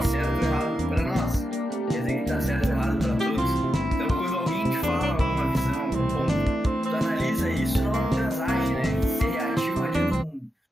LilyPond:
<<
  \new Staff \with { instrumentName = "Tenor saxophone" } { \time 7/4 \key a \phrygian \tempo 4 = 164 bes2. r1 | r4. g'8 f'4 e'4 f'4 e'4 d'8 d'8 | e'4 e'4 c'4 d'4 c'8 c'2 r8 | r8 bes4 r8 bes4 a4 bes4 c'4 d'8 c'8 | }
  \new Staff \with { instrumentName = "Tine electric piano" } { \time 7/4 \key a \phrygian e'8 g'8 e'8 g'8 c'4 c'8 d'4 c'8 e'8 e'4 c'8 | c'8 e'8 c'8 e'8 c'4 c'8 d'4 c'8 e'8 e'4 c'8 | c'8 e'8 c'8 e'8 c'4 c'8 d'4 c'8 e'8 e'4 c'8 | c'8 e'8 c'8 e'8 c'4 c'8 d'4 c'8 e'8 e'4 c'8 | }
  \new Staff \with { instrumentName = "Analog synth pad" } { \time 7/4 \key a \phrygian <g bes d' e'>8. r16 <g bes d' e'>4~ <g bes d' e'>16 r16 <g bes d' g'>8. r16 <g bes d' g'>4. r16 <g bes d' e'>4~ <g bes d' e'>16 r16 <g bes d' e'>16 | <e a c' e'>8. r16 <e a c' e'>4~ <e a c' e'>16 r16 <e a c' e'>8. r16 <c a c' e''>4. r16 <e a c' e'>4~ <e a c' e'>16 r16 <e a c' e'>16 | <e a c' e'>8. r16 <e a c' e'>4~ <e a c' e'>16 r16 <e a c' e'>8. r16 <e a c' e'>4. r16 <e a c' d'>4~ <e a c' d'>16 r16 <e a c' e'>16 | <e a c' e'>8. r16 <e a c' e'>4~ <e a c' e'>16 r16 <e a c' e'>8. r16 <e c' e' a'>4. r16 <e a c' d'>4~ <e a c' d'>16 r16 <e a c' d'>16 | }
  \new Staff \with { instrumentName = "Clean electric guitar" } { \time 7/4 \key a \phrygian d'2. c'8 bes8 bes8 a8 bes4 bes4 | a2 c'1~ c'4~ | c'2. a1 | a4 c'1. | }
  \new Staff \with { instrumentName = "Fretless electric bass" } { \clef bass \time 7/4 \key a \phrygian c,4 c,8 r8 e,8. c16 bes,,8 r2 c16 r16 d,8 c,8 | c,4 c,8 r8 c,8. c16 g,,8 r2 c16 r16 e,8 c,8 | c,4 c,8 r8 c,8. c16 g,,8 r2 c16 r16 e,8 c,8 | c,4 c,8 r8 c,8. c16 g,,8 r2 c16 r16 e,8 c,8 | }
  \new DrumStaff \with { instrumentName = "Drums" } \drummode { \time 7/4 <hh bd>8 hh8 <hh sn>8 hh8 hh8 <hh bd>8 <hh sn>8 <hh bd>8 hh8 hh8 <hh sn>8 hh8 hh8 hh8 | <hh bd>8 hh8 <hh sn>8 <hh sn>8 hh8 <hh sn>8 <hh sn>8 <hh bd>8 <hh bd>8 hh8 <hh sn>8 hh8 hh8 hh8 | <hh bd>8 hh8 <hh sn>8 hh8 hh8 hh8 <hh sn>8 <hh bd>8 <hh bd>8 hh8 <hh sn>8 <hh sn>8 hh8 hh8 | <hh bd>8 hh8 <hh sn>8 <hh sn>8 hh8 hh8 <hh sn>8 <hh bd>8 <hh bd>8 hh8 <hh sn>8 hh8 hh8 hh8 | }
>>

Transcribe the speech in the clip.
certo ou errado para nós. Uhum. Quer dizer que está certo ou errado para todos. Então, quando alguém te fala alguma visão, algum ponto, tu analisa isso e não apenas age, né? Ser reativo não adianta em